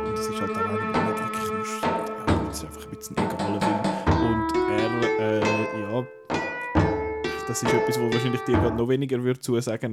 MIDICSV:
0, 0, Header, 1, 7, 480
1, 0, Start_track
1, 0, Key_signature, 0, "minor"
1, 0, Tempo, 894188
1, 2192, Time_signature, 10, 3, 24, 8
1, 4743, End_track
2, 0, Start_track
2, 0, Title_t, "Ney"
2, 0, Program_c, 0, 77
2, 0, Note_on_c, 0, 69, 78
2, 1708, Note_off_c, 0, 69, 0
2, 4743, End_track
3, 0, Start_track
3, 0, Title_t, "Qanun"
3, 0, Program_c, 1, 107
3, 0, Note_on_c, 1, 69, 74
3, 0, Note_on_c, 1, 71, 83
3, 164, Note_off_c, 1, 71, 0
3, 1700, Note_off_c, 1, 69, 0
3, 2208, Note_on_c, 1, 64, 83
3, 2439, Note_on_c, 1, 66, 73
3, 2567, Note_on_c, 1, 67, 83
3, 2599, Note_off_c, 1, 66, 0
3, 2696, Note_on_c, 1, 69, 80
3, 2925, Note_on_c, 1, 72, 91
3, 2955, Note_off_c, 1, 64, 0
3, 3241, Note_off_c, 1, 67, 0
3, 3325, Note_off_c, 1, 69, 0
3, 3404, Note_on_c, 1, 71, 86
3, 3436, Note_off_c, 1, 72, 0
3, 3647, Note_on_c, 1, 69, 81
3, 3887, Note_on_c, 1, 67, 85
3, 3991, Note_off_c, 1, 71, 0
3, 4121, Note_off_c, 1, 69, 0
3, 4123, Note_on_c, 1, 69, 87
3, 4357, Note_off_c, 1, 67, 0
3, 4359, Note_on_c, 1, 67, 81
3, 4743, Note_off_c, 1, 67, 0
3, 4743, Note_off_c, 1, 69, 0
3, 4743, End_track
4, 0, Start_track
4, 0, Title_t, "Cello"
4, 0, Program_c, 2, 42
4, 0, Note_on_c, 2, 57, 79
4, 1714, Note_off_c, 2, 57, 0
4, 4743, End_track
5, 0, Start_track
5, 0, Title_t, "Darbuka"
5, 27, Note_on_c, 9, 62, 23
5, 80, Note_off_c, 9, 62, 0
5, 273, Note_on_c, 9, 62, 23
5, 326, Note_off_c, 9, 62, 0
5, 506, Note_on_c, 9, 63, 74
5, 559, Note_off_c, 9, 63, 0
5, 982, Note_on_c, 9, 63, 71
5, 1036, Note_off_c, 9, 63, 0
5, 1220, Note_on_c, 9, 64, 77
5, 1274, Note_off_c, 9, 64, 0
5, 1464, Note_on_c, 9, 62, 26
5, 1517, Note_off_c, 9, 62, 0
5, 1704, Note_on_c, 9, 63, 56
5, 1757, Note_off_c, 9, 63, 0
5, 1825, Note_on_c, 9, 62, 67
5, 1879, Note_off_c, 9, 62, 0
5, 1945, Note_on_c, 9, 63, 75
5, 1998, Note_off_c, 9, 63, 0
5, 2064, Note_on_c, 9, 62, 74
5, 2117, Note_off_c, 9, 62, 0
5, 2183, Note_on_c, 9, 64, 92
5, 2236, Note_off_c, 9, 64, 0
5, 2909, Note_on_c, 9, 63, 67
5, 2962, Note_off_c, 9, 63, 0
5, 3382, Note_on_c, 9, 63, 64
5, 3435, Note_off_c, 9, 63, 0
5, 3624, Note_on_c, 9, 64, 89
5, 3678, Note_off_c, 9, 64, 0
5, 4108, Note_on_c, 9, 63, 67
5, 4162, Note_off_c, 9, 63, 0
5, 4582, Note_on_c, 9, 64, 84
5, 4636, Note_off_c, 9, 64, 0
5, 4743, End_track
6, 0, Start_track
6, 0, Title_t, "Frame drum"
6, 512, Note_on_c, 9, 64, 69
6, 565, Note_off_c, 9, 64, 0
6, 993, Note_on_c, 9, 64, 66
6, 1046, Note_off_c, 9, 64, 0
6, 1224, Note_on_c, 9, 64, 88
6, 1278, Note_off_c, 9, 64, 0
6, 1705, Note_on_c, 9, 64, 70
6, 1759, Note_off_c, 9, 64, 0
6, 2186, Note_on_c, 9, 64, 91
6, 2239, Note_off_c, 9, 64, 0
6, 2909, Note_on_c, 9, 64, 64
6, 2963, Note_off_c, 9, 64, 0
6, 3390, Note_on_c, 9, 64, 60
6, 3443, Note_off_c, 9, 64, 0
6, 3633, Note_on_c, 9, 64, 86
6, 3686, Note_off_c, 9, 64, 0
6, 4110, Note_on_c, 9, 64, 67
6, 4163, Note_off_c, 9, 64, 0
6, 4589, Note_on_c, 9, 64, 75
6, 4643, Note_off_c, 9, 64, 0
6, 4743, End_track
7, 0, Start_track
7, 0, Title_t, "Riq"
7, 30, Note_on_c, 9, 54, 18
7, 84, Note_off_c, 9, 54, 0
7, 265, Note_on_c, 9, 54, 17
7, 318, Note_off_c, 9, 54, 0
7, 506, Note_on_c, 9, 54, 44
7, 560, Note_off_c, 9, 54, 0
7, 752, Note_on_c, 9, 54, 19
7, 805, Note_off_c, 9, 54, 0
7, 986, Note_on_c, 9, 54, 41
7, 1039, Note_off_c, 9, 54, 0
7, 1226, Note_on_c, 9, 54, 70
7, 1280, Note_off_c, 9, 54, 0
7, 1342, Note_on_c, 9, 54, 18
7, 1396, Note_off_c, 9, 54, 0
7, 1704, Note_on_c, 9, 54, 57
7, 1758, Note_off_c, 9, 54, 0
7, 1820, Note_on_c, 9, 54, 63
7, 1874, Note_off_c, 9, 54, 0
7, 1939, Note_on_c, 9, 54, 78
7, 1993, Note_off_c, 9, 54, 0
7, 2063, Note_on_c, 9, 54, 79
7, 2116, Note_off_c, 9, 54, 0
7, 4743, End_track
0, 0, End_of_file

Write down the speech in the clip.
Und das ist halt auch einer, du nicht wirklich musst. Ja, das ist einfach ein bisschen ein egaler Film. Und er, äh, ja, das ist etwas, wo wahrscheinlich dir gerade noch weniger würde zusagen.